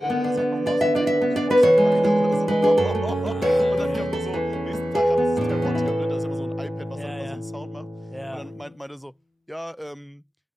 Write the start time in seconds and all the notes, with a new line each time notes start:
Already playing: D3 F#5
0.10 B3
0.24 D4
0.37 B3
0.66 D4 D5
0.81 B3 E5
0.95 D4 D5
1.07 E5
1.21 B3
1.36 D4 D5
1.50 B3 B4
1.63 E3 C#5
1.78 G#3
1.92 D4
2.04 G#3
2.32 D4
2.48 G#3 B4
2.62 D4 G#4
2.77 F#2 A4
2.95 A3
3.08 C#4
3.26 A3
3.42 E2 C#5
3.60 A3
3.77 C#4
3.94 A3
4.13 A4
4.34 E3
4.53 C#4
4.73 A3
4.95 E2 G#4
5.17 B3
5.37 A2
5.41 D4
5.49 E3
5.62 B3 C#4
5.75 E4
5.88 A4